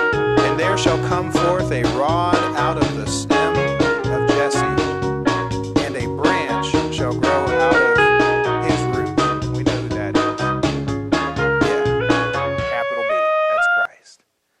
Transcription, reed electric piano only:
0.12 0.31 D#4 medium
0.12 0.32 F#4 medium
0.12 0.32 A#4 medium
0.36 0.56 D#4 medium
0.36 0.56 F#4 medium
0.36 0.56 A#4 loud
0.61 0.80 D#4 medium
0.61 0.81 F#4 medium
0.61 0.81 A#4 medium
0.86 1.56 B2 medium
0.86 1.05 D#4 medium
0.86 1.05 F#4 medium
0.86 1.05 B4 medium
1.10 1.29 D#4 medium
1.10 1.30 F#4 medium
1.10 1.30 B4 medium
1.34 1.53 D#4 medium
1.34 1.54 F#4 medium
1.34 1.54 B4 medium
1.59 1.78 D#4 medium
1.59 1.79 F#4 medium
1.59 1.79 B4 medium
1.59 1.82 D#5 medium
1.83 2.03 D#4 medium
1.83 2.03 F#4 medium
1.83 2.03 C#5 medium
1.83 2.29 F#5 medium
2.08 2.27 D#4 medium
2.08 2.27 F#4 medium
2.08 2.28 B4 medium
2.33 2.52 D#4 loud
2.33 2.52 F#4 loud
2.33 2.52 B4 loud
2.33 2.79 A#5 medium
2.56 2.76 D#4 medium
2.56 2.76 F#4 medium
2.56 2.76 B4 medium
2.81 3.51 C#3 medium
2.81 3.00 C#4 loud
2.81 3.01 F4 medium
2.81 3.01 G#4 loud
3.06 3.25 C#4 loud
3.06 3.26 F4 medium
3.06 3.26 B4 loud
3.31 3.50 C#4 medium
3.31 3.50 F4 medium
3.31 3.50 G#4 medium
3.56 3.74 C#4 medium
3.56 3.75 F4 medium
3.56 3.75 A#4 medium
3.80 3.99 C#4 medium
3.80 3.99 F4 medium
3.80 3.99 A#4 medium
4.05 4.24 C#4 medium
4.05 4.24 F4 medium
4.05 4.24 A#4 medium
4.28 4.47 C#4 medium
4.28 4.48 F4 medium
4.28 4.48 G#4 loud
4.53 4.72 C#4 medium
4.53 4.72 F4 medium
4.53 4.73 G#4 medium
4.77 4.96 C#4 medium
4.77 4.96 F#4 medium
4.77 4.97 A#4 loud
5.02 5.21 C#4 medium
5.02 5.21 F#4 medium
5.02 5.21 A#4 medium
5.26 5.45 C#4 medium
5.26 5.46 F#4 medium
5.26 5.46 A#4 medium
5.50 5.70 C#4 medium
5.50 5.70 F#4 medium
5.50 5.70 A#4 medium
5.76 5.95 C#4 medium
5.76 5.95 F#4 medium
5.76 5.95 C#5 medium
6.01 6.19 C#4 medium
6.01 6.20 F#4 medium
6.01 6.20 A#4 medium
6.25 6.44 C#4 loud
6.25 6.44 F#4 medium
6.25 6.44 A#4 loud
6.49 6.68 C#4 medium
6.49 6.68 F#4 medium
6.49 6.69 A#4 medium
6.73 7.43 D#3 medium
6.73 6.92 D#4 loud
6.73 6.93 F#4 loud
6.73 6.93 A#4 loud
6.98 7.17 D#4 medium
6.98 7.17 F#4 medium
6.98 7.18 G#4 loud
7.23 7.41 D#4 medium
7.23 7.42 A#4 medium
7.48 7.66 D#4 medium
7.48 7.66 F#4 medium
7.48 7.67 A#4 medium
7.72 7.90 D#4 medium
7.72 7.91 A#4 medium
7.96 8.14 D#4 medium
7.96 8.15 F#4 medium
7.96 8.15 A#4 medium
8.20 8.39 D#4 medium
8.20 8.39 F#4 medium
8.20 8.39 A#4 loud
8.45 8.63 D#4 medium
8.45 8.64 F#4 medium
8.45 8.64 A#4 medium
8.69 9.38 B2 medium
8.69 8.88 D#4 medium
8.69 8.88 F#4 medium
8.69 8.88 B4 medium
8.93 9.12 D#4 medium
8.93 9.12 F#4 medium
8.93 9.13 G#4 medium
9.17 9.36 D#4 medium
9.17 9.37 F#4 medium
9.17 9.37 G#4 medium
9.42 9.61 D#4 medium
9.42 9.61 F#4 medium
9.42 9.62 B4 medium
9.66 9.85 D#4 medium
9.66 9.85 F#4 medium
9.66 9.86 B4 medium
9.90 10.09 D#4 medium
9.90 10.10 F#4 medium
9.90 10.10 B4 medium
10.14 10.34 D#4 loud
10.14 10.34 F#4 loud
10.14 10.34 B4 loud
10.39 10.58 D#4 medium
10.39 10.58 F#4 medium
10.39 10.59 B4 medium
10.63 11.33 C#3 medium
10.63 10.82 C#4 loud
10.63 10.83 F4 loud
10.63 10.83 G#4 loud
10.87 11.06 C#4 loud
10.87 11.07 F4 medium
10.87 11.07 G#4 loud
11.12 11.31 C#4 medium
11.12 11.31 F4 medium
11.12 11.32 G#4 medium
11.36 11.55 C#4 medium
11.36 11.56 F4 medium
11.36 11.56 A#4 medium
11.61 11.80 C#4 medium
11.61 11.80 F4 medium
11.61 11.81 G#4 medium
11.84 12.04 C#4 medium
11.84 12.04 F4 medium
11.84 12.05 G#4 medium
12.09 12.28 C#4 medium
12.09 12.29 F4 medium
12.09 12.29 G#4 loud
12.34 12.53 C#4 medium
12.34 12.53 F4 medium
12.34 12.54 G#4 medium

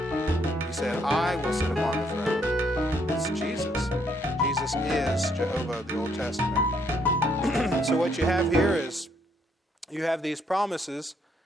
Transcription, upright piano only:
0.11 0.25 D#3 medium
0.11 0.25 D#4 medium
0.11 0.25 D#5 medium
0.28 0.41 F#3 medium
0.28 0.42 F#4 medium
0.28 0.42 A4 medium
0.44 0.71 E3 medium
0.44 0.72 E4 medium
0.44 0.72 E5 medium
0.78 1.05 G#3 medium
0.78 1.05 G#4 medium
0.78 1.05 B4 medium
1.10 1.38 E3 medium
1.10 1.37 E4 medium
1.10 1.38 E5 medium
1.43 1.71 G#3 medium
1.43 1.71 G#4 medium
1.43 1.71 B4 medium
1.77 1.90 E3 medium
1.77 1.90 E4 medium
1.77 1.91 E5 medium
1.94 2.07 E3 medium
1.94 2.07 E4 medium
1.94 2.08 E5 medium
2.10 2.37 G#3 medium
2.10 2.37 G#4 medium
2.10 2.37 B4 medium
2.43 2.70 F#3 medium
2.43 2.70 F#4 medium
2.43 2.70 A4 medium
2.76 2.89 D#3 medium
2.76 2.90 D#4 medium
2.76 2.90 D#5 medium
2.92 3.06 F#3 medium
2.92 3.06 F#4 medium
2.92 3.06 A4 medium
3.09 3.22 E3 medium
3.09 3.22 E4 medium
3.09 3.23 E5 medium
3.25 3.72 F#3 medium
3.25 3.73 G#3 medium
3.25 3.73 D#4 medium
3.41 3.57 D#5 medium
3.58 3.74 C#5 medium
3.74 3.91 A#4 medium
3.91 4.07 B4 medium
4.07 4.23 D#5 medium
4.24 4.40 F#5 medium
4.39 4.56 B5 loud
4.57 4.73 A5 medium
4.72 5.85 D#3 medium
4.72 5.85 A3 soft
4.72 5.86 C#4 medium
4.72 4.90 F#5 medium
4.90 5.06 F5 medium
5.06 5.23 E5 medium
5.23 5.39 D#5 medium
5.39 5.49 B4 medium
5.89 7.18 F#3 medium
5.89 7.18 G#3 medium
5.89 7.18 D#4 medium
6.39 6.55 A#5 loud
6.56 6.72 B5 loud
6.73 6.89 D#5 medium
6.89 7.05 F#5 medium
7.05 7.21 B5 loud
7.21 8.50 D#3 medium
7.21 8.50 A3 soft
7.21 8.50 C#4 medium
7.21 7.38 A5 medium
7.38 7.54 G#5 medium
7.55 7.71 F#5 medium
7.72 7.88 E5 medium
7.89 7.99 D#5 medium
8.54 8.70 E3 medium
8.54 8.69 B3 medium
8.54 8.70 D#4 medium
8.54 8.70 E4 medium
8.54 8.70 G#4 medium
8.54 8.70 B4 loud

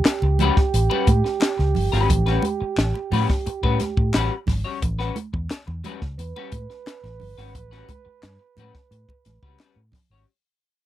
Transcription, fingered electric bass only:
0.05 muted fingered electric bass stroke medium
0.22 0.49 C#2 medium
0.74 0.87 A1 loud
1.08 1.21 A2 medium
1.59 1.73 C#2 medium
1.76 1.89 G1 medium
1.93 2.07 G#1 medium
2.10 2.37 A1 loud
2.61 muted fingered electric bass stroke medium
2.78 2.91 A1 loud
3.12 3.26 A2 loud
3.47 muted fingered electric bass stroke soft
3.63 3.77 A2 loud
3.97 4.11 A2 medium
4.15 4.28 A1 loud
4.48 4.62 G#1 medium
4.82 5.09 A1 loud
5.34 5.47 E2 medium
5.68 5.81 E2 loud
6.02 6.15 C#2 loud
6.18 6.32 E2 loud
6.53 6.66 A2 medium
7.04 7.17 A1 medium
7.21 7.34 G1 loud
7.38 7.55 G#1 loud
7.55 7.82 A1 loud
8.06 muted fingered electric bass stroke soft
8.23 8.37 G2 loud
8.57 8.71 A2 loud
8.91 9.05 A2 loud
9.26 9.39 A1 medium
9.43 9.56 C#2 medium
9.76 9.90 A2 loud
10.10 10.24 G#1 medium

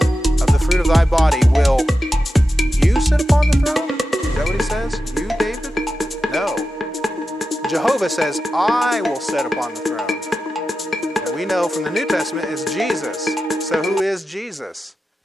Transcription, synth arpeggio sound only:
0.01 0.11 D#4 medium
0.24 0.31 D#4 medium
0.61 0.69 D#4 medium
0.85 0.90 D#4 medium
1.18 1.28 D#4 medium
1.42 1.48 D#4 medium
1.79 1.86 D#4 medium
2.02 2.07 D#4 medium
2.35 2.45 D#4 medium
2.59 2.65 D#4 medium
2.96 3.03 D#4 medium
3.19 3.24 D#4 medium
3.53 3.62 C#4 medium
3.66 3.69 D#4 loud
3.76 3.82 D#4 loud
3.89 3.97 C#4 medium
4.13 4.16 F#4 medium
4.23 4.29 D#4 medium
4.60 4.67 D#4 medium
4.83 4.88 D#4 medium
5.17 5.26 D#4 medium
5.40 5.47 D#4 medium
5.77 5.84 D#4 medium
6.00 6.05 D#4 medium
6.34 6.44 D#4 medium
6.57 6.64 D#4 medium
6.94 7.01 D#4 medium
7.18 7.22 D#4 medium
7.51 7.61 D#4 medium
7.74 7.81 D#4 medium
8.11 8.19 D#4 medium
8.35 8.40 D#4 medium
8.68 8.78 D#4 medium
8.92 8.98 D#4 medium
9.29 9.36 D#4 medium
9.52 9.57 D#4 medium
9.86 9.95 D#4 medium
10.09 10.15 D#4 medium
10.46 10.53 D#4 medium
10.69 10.74 D#4 medium
11.03 11.07 D#4 loud
11.26 11.33 A#4 medium
11.63 11.68 D#5 medium
11.73 11.79 D#4 medium
12.10 12.17 D#4 medium
12.33 12.38 D#4 medium
12.67 12.76 D#4 medium
12.90 12.97 D#4 medium
13.27 13.34 D#4 medium
13.50 13.55 D#4 medium
13.84 13.94 D#4 medium

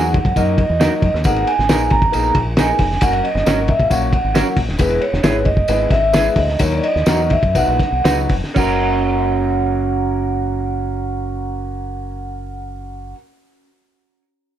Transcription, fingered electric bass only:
0.00 0.19 E2 loud
0.25 0.34 F#2 medium
0.36 0.63 F#2 medium
0.70 0.88 E2 loud
1.03 1.12 F#2 loud
1.14 1.27 D#2 medium
1.25 1.43 G#1 loud
1.59 1.67 G#1 loud
1.70 1.88 A#1 medium
1.91 2.09 G#1 loud
2.15 2.32 A#1 medium
2.35 2.71 A#1 medium
2.79 2.98 F1 loud
3.02 3.20 F#1 loud
3.35 3.44 F#1 medium
3.47 3.74 G#1 loud
3.80 3.89 A#1 loud
3.91 4.18 A#1 medium
4.24 4.42 G#1 medium
4.57 4.66 A#1 medium
4.69 4.78 D#1 medium
4.80 4.97 E1 loud
5.13 5.22 E1 loud
5.23 5.46 G#1 loud
5.46 5.64 F#1 medium
5.69 5.87 G#1 loud
5.91 6.28 G#1 medium
6.36 6.55 D2 loud
6.60 6.79 D#2 loud
6.96 7.05 D#2 medium
7.07 7.36 E2 loud
7.43 7.53 F#2 medium
7.55 7.65 B1 loud
7.68 7.78 A#1 medium
7.92 8.03 B1 medium
8.05 8.25 C#2 loud
8.30 8.40 F1 medium
8.56 13.13 F#1 loud

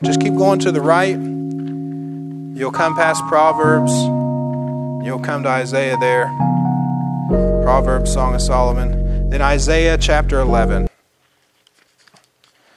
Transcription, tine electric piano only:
0.01 3.16 D#3 medium
0.01 3.17 C#4 medium
0.01 3.18 F#4 medium
0.05 2.73 F5 medium
2.76 3.01 A#5 soft
2.76 3.00 D#6 medium
3.01 3.45 G#5 soft
3.01 3.45 C#6 soft
3.46 3.90 F5 soft
3.46 3.90 A#5 medium
3.64 6.34 C#3 medium
3.64 6.35 B3 medium
3.64 6.36 F4 medium
3.64 6.36 D#5 medium
5.94 6.36 A#5 medium
6.40 7.30 C#3 soft
6.40 7.31 F3 soft
6.40 7.31 B3 soft
6.40 7.31 F5 medium
6.40 6.64 G#5 medium
6.65 7.27 F#5 soft
7.29 10.44 F#3 medium
7.29 10.45 F4 medium
7.29 10.45 G#4 medium
7.29 10.46 A#4 medium
7.29 10.46 D#5 medium
10.47 10.87 F#3 soft
10.47 10.87 F4 soft
10.47 10.87 G#4 soft
10.47 10.87 A#4 soft
10.47 10.87 F5 medium

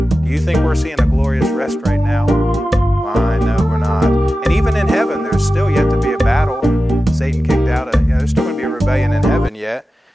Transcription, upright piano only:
0.37 0.44 G4 soft
0.37 0.44 A#4 soft
0.53 0.80 A#3 medium
0.53 0.80 D#4 medium
0.53 0.81 G4 medium
0.53 0.81 A#4 medium
1.41 1.67 A#3 medium
1.41 1.67 D#4 medium
1.41 1.66 G4 medium
1.41 1.66 A#4 medium
1.67 1.74 G4 soft
1.67 1.74 A#4 soft
2.28 2.54 A#3 medium
2.28 2.54 D4 medium
2.28 2.55 G4 medium
2.28 2.55 A#4 medium
3.15 3.41 A#3 medium
3.15 3.41 D4 medium
3.15 3.42 G4 medium
3.15 3.42 A#4 medium
3.85 3.92 G4 soft
3.85 3.92 A#4 soft
4.01 4.28 A#3 medium
4.01 4.28 D#4 medium
4.01 4.28 G4 medium
4.01 4.29 A#4 loud
4.88 5.15 A#3 medium
4.88 5.15 D#4 medium
4.88 5.14 G4 medium
4.88 5.14 A#4 medium
5.16 5.22 G4 soft
5.16 5.22 A#4 soft
5.76 6.02 A#3 medium
5.76 6.02 D4 medium
5.76 6.02 G4 medium
5.76 6.03 A#4 medium
6.62 6.89 A#3 medium
6.62 6.89 D4 medium
6.62 6.89 G4 medium
6.62 6.89 A#4 medium
7.32 7.40 G4 soft
7.32 7.40 A#4 soft
7.49 7.76 A#3 medium
7.49 7.76 D#4 medium
7.49 7.76 G4 medium
7.49 7.76 A#4 loud
8.37 8.63 A#3 medium
8.37 8.63 D#4 medium
8.37 8.63 G4 medium
8.37 8.63 A#4 medium
9.23 9.48 A#3 medium
9.23 9.48 D4 medium
9.23 9.48 G4 medium
9.23 9.48 A#4 medium

